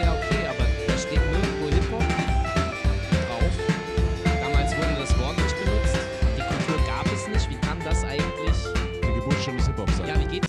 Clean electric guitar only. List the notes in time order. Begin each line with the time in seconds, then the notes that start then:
Already playing: F5
0.22 E5
0.32 E5
0.50 D5
0.88 C5
1.17 B4
1.35 G4
2.01 G5
2.17 G5
2.45 E5
2.72 D5
3.13 C5
3.40 C5
3.59 A4
4.25 F5
4.43 F5
4.72 E5
4.99 D5
5.39 B4
5.67 C5
5.85 C5
6.40 F5
6.50 D5
6.68 C5
7.08 C5
7.25 G4
7.35 A4
7.80 A4
8.19 C5
8.37 C5
8.47 D5
8.65 F5
8.75 D5
9.03 C5
9.32 C5
9.48 G4
9.58 A4
10.03 G4
10.43 B4